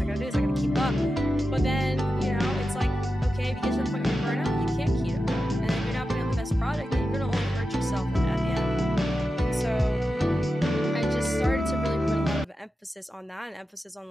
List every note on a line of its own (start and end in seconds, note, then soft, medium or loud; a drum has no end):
0.00 0.21 D2 medium
0.00 0.34 D3 medium
0.00 0.34 G3 medium
0.00 4.83 G3 medium
0.00 0.35 A3 medium
0.00 0.35 C4 medium
0.00 0.98 E4 loud
0.00 1.54 D5 medium
0.00 1.55 E5 medium
0.00 1.55 C6 medium
0.16 closed hi-hat soft
0.16 tambourine soft
0.34 1.06 C2 loud
0.34 0.71 D3 loud
0.34 0.71 G3 medium
0.34 0.71 A3 medium
0.34 0.71 C4 medium
0.34 0.56 D4 medium
0.34 0.71 D4 loud
0.34 0.57 E4 medium
0.34 0.57 G4 medium
0.34 0.57 C5 medium
0.34 kick loud
0.34 closed hi-hat loud
0.57 closed hi-hat medium
0.57 tambourine medium
0.75 0.92 D3 medium
0.75 0.92 G3 medium
0.75 0.92 A3 medium
0.75 0.93 C4 medium
0.75 0.93 F#4 loud
0.75 snare loud
0.75 closed hi-hat soft
0.75 tambourine soft
0.97 1.53 D3 medium
0.97 1.53 G3 medium
0.97 1.53 A3 medium
0.97 1.53 C4 medium
0.97 1.54 E4 loud
0.97 closed hi-hat soft
0.97 tambourine soft
1.17 2.70 G1 medium
1.17 1.39 D4 medium
1.17 1.39 E4 medium
1.17 1.39 G4 medium
1.17 1.39 B4 medium
1.17 closed hi-hat loud
1.39 closed hi-hat medium
1.39 tambourine medium
1.57 2.15 D3 medium
1.57 2.16 G3 medium
1.57 2.16 A3 medium
1.57 2.16 B3 medium
1.57 2.16 F#4 loud
1.57 4.83 F#5 medium
1.57 4.83 A5 medium
1.57 4.83 B5 medium
1.57 kick loud
1.57 closed hi-hat medium
1.57 tambourine soft
1.80 closed hi-hat soft
1.80 tambourine soft
1.98 2.21 B3 loud
1.98 2.21 F#4 medium
1.98 2.21 G4 medium
1.98 2.21 A4 medium
1.98 closed hi-hat medium
2.19 3.58 D3 medium
2.19 3.58 G3 medium
2.19 3.59 A3 medium
2.19 3.59 B3 medium
2.19 3.59 F#5 medium
2.19 closed hi-hat medium
2.19 tambourine medium
2.41 snare loud
2.41 closed hi-hat medium
2.41 tambourine soft
2.63 closed hi-hat soft
2.63 tambourine soft
2.81 3.52 G1 loud
2.81 3.03 B3 medium
2.81 3.03 F#4 medium
2.81 3.03 G4 medium
2.81 3.03 A4 loud
2.81 kick loud
2.81 closed hi-hat medium
3.03 closed hi-hat medium
3.03 tambourine medium
3.22 kick loud
3.22 closed hi-hat medium
3.22 tambourine soft
3.45 closed hi-hat soft
3.45 tambourine soft
3.62 3.85 D2 loud
3.62 3.99 D3 medium
3.62 4.00 G3 medium
3.62 4.00 A3 medium
3.62 4.00 B3 medium
3.62 3.85 B3 medium
3.62 4.00 E4 loud
3.62 3.85 F#4 medium
3.62 3.85 G4 medium
3.62 3.85 A4 loud
3.62 closed hi-hat loud
3.85 muted fingered electric bass stroke soft
3.85 closed hi-hat medium
3.85 tambourine medium
4.04 4.18 B1 medium
4.04 4.21 D3 medium
4.04 4.21 G3 medium
4.04 4.21 A3 medium
4.04 4.21 B3 medium
4.04 4.21 G4 loud
4.04 snare loud
4.04 closed hi-hat medium
4.04 tambourine soft
4.25 4.82 D3 medium
4.25 4.82 G3 medium
4.25 4.82 A3 medium
4.25 4.82 B3 medium
4.25 4.82 F#5 loud
4.25 closed hi-hat soft
4.25 tambourine soft
4.45 5.99 A1 medium
4.45 4.67 B3 medium
4.45 4.67 F#4 medium
4.45 4.68 G4 medium
4.45 4.68 A4 medium
4.45 closed hi-hat loud
4.68 closed hi-hat soft
4.68 tambourine soft
4.86 5.44 C3 medium
4.86 5.44 G3 medium
4.86 5.44 A3 medium
4.86 5.45 B3 medium
4.86 5.45 E4 loud
4.86 11.40 A4 medium
4.86 8.12 G5 medium
4.86 11.40 B5 medium
4.86 kick loud
4.86 closed hi-hat medium
4.86 tambourine soft
5.09 closed hi-hat soft
5.09 tambourine soft
5.27 5.50 C4 medium
5.27 5.50 G4 medium
5.27 5.50 A4 medium
5.27 5.50 B4 loud
5.27 snare medium
5.27 closed hi-hat medium
5.48 6.87 C3 medium
5.48 6.87 G3 medium
5.48 6.88 A3 medium
5.48 6.88 E4 medium
5.48 closed hi-hat soft
5.48 tambourine medium
5.69 snare loud
5.69 closed hi-hat medium
5.69 tambourine soft
5.91 closed hi-hat soft
5.91 tambourine soft
6.10 6.37 A1 medium
6.10 6.32 C4 medium
6.10 6.32 G4 medium
6.10 6.32 A4 medium
6.10 6.32 C5 loud
6.10 closed hi-hat medium
6.32 kick medium
6.32 closed hi-hat medium
6.32 tambourine medium
6.51 6.78 A1 medium
6.51 kick loud
6.51 closed hi-hat medium
6.51 tambourine soft
6.73 closed hi-hat soft
6.73 tambourine soft
6.90 7.63 G1 loud
6.90 8.10 G3 medium
6.90 8.11 A3 medium
6.90 8.10 C4 medium
6.90 7.14 C4 medium
6.90 8.12 E4 medium
6.90 7.14 G4 medium
6.90 7.14 A4 medium
6.90 7.14 B4 loud
6.90 kick loud
6.90 closed hi-hat medium
7.14 closed hi-hat medium
7.14 tambourine medium
7.33 snare loud
7.33 closed hi-hat medium
7.33 tambourine soft
7.55 closed hi-hat soft
7.55 tambourine soft
7.74 9.27 B1 medium
7.74 7.96 C4 medium
7.74 7.96 G4 medium
7.74 7.96 A4 medium
7.74 7.97 B4 medium
7.74 closed hi-hat medium
7.97 closed hi-hat soft
7.97 tambourine soft
8.15 8.73 D3 medium
8.15 8.73 F#3 medium
8.15 8.73 A3 medium
8.15 8.74 B3 medium
8.15 8.99 E4 loud
8.15 8.74 F#4 loud
8.15 11.41 F#5 medium
8.15 12.44 D6 medium
8.15 kick loud
8.15 closed hi-hat medium
8.15 tambourine soft
8.37 closed hi-hat soft
8.37 tambourine soft
8.56 8.79 D4 medium
8.56 8.79 F#4 medium
8.56 8.79 A4 medium
8.56 8.79 B4 medium
8.56 closed hi-hat medium
8.77 10.16 D3 medium
8.77 10.16 F#3 medium
8.77 10.16 A3 medium
8.77 10.17 B3 medium
8.77 10.17 F#4 medium
8.77 closed hi-hat soft
8.77 tambourine soft
8.97 9.40 D4 medium
8.97 snare loud
8.97 closed hi-hat medium
8.97 tambourine soft
9.20 closed hi-hat soft
9.20 tambourine soft
9.38 10.10 B1 loud
9.38 10.61 B3 loud
9.38 9.61 D4 medium
9.38 9.61 F#4 medium
9.38 9.61 A4 medium
9.38 9.61 B4 medium
9.38 kick loud
9.38 closed hi-hat medium
9.61 closed hi-hat soft
9.61 tambourine medium
9.80 kick loud
9.80 closed hi-hat medium
9.80 tambourine soft
10.02 closed hi-hat soft
10.02 tambourine soft
10.20 10.42 F#1 loud
10.20 10.57 D3 loud
10.20 10.57 F#3 medium
10.20 10.57 A3 medium
10.20 10.58 B3 medium
10.20 10.43 D4 medium
10.20 10.58 E4 loud
10.20 10.43 F#4 medium
10.20 10.43 A4 medium
10.20 10.43 D5 medium
10.20 closed hi-hat medium
10.43 muted fingered electric bass stroke soft
10.43 closed hi-hat medium
10.43 tambourine medium
10.61 10.76 E2 loud
10.61 10.78 D3 medium
10.61 10.79 F#3 medium
10.61 10.79 A3 medium
10.61 10.79 B3 medium
10.61 11.40 D4 loud
10.61 10.79 A4 loud
10.61 snare loud
10.61 closed hi-hat medium
10.61 tambourine soft
10.83 11.39 D3 medium
10.83 11.39 F#3 medium
10.83 11.39 A3 medium
10.83 11.40 B3 medium
10.83 11.40 F#4 medium
10.83 closed hi-hat soft
10.83 tambourine soft
11.03 12.44 D2 medium
11.03 11.25 D4 medium
11.03 11.25 F#4 medium
11.03 11.25 A4 medium
11.03 11.25 B4 loud
11.03 closed hi-hat medium
11.25 closed hi-hat soft
11.25 tambourine soft
11.44 12.02 D3 loud
11.44 12.02 G3 medium
11.44 12.02 A3 medium
11.44 12.02 C4 medium
11.44 12.28 E4 loud
11.44 12.03 E4 loud
11.44 12.44 G4 medium
11.44 12.44 E5 medium
11.44 kick loud
11.44 closed hi-hat medium
11.44 tambourine soft
11.66 closed hi-hat soft
11.66 tambourine soft
11.85 12.07 D4 medium
11.85 12.07 E4 medium
11.85 12.07 G4 medium
11.85 12.07 C5 loud
11.85 closed hi-hat medium
12.06 12.44 D3 medium
12.06 12.44 G3 medium
12.06 12.44 A3 medium
12.06 12.44 C4 medium
12.06 12.44 E4 medium
12.06 closed hi-hat soft
12.06 tambourine medium
12.26 12.44 D4 medium
12.26 snare loud
12.26 closed hi-hat soft
12.26 tambourine soft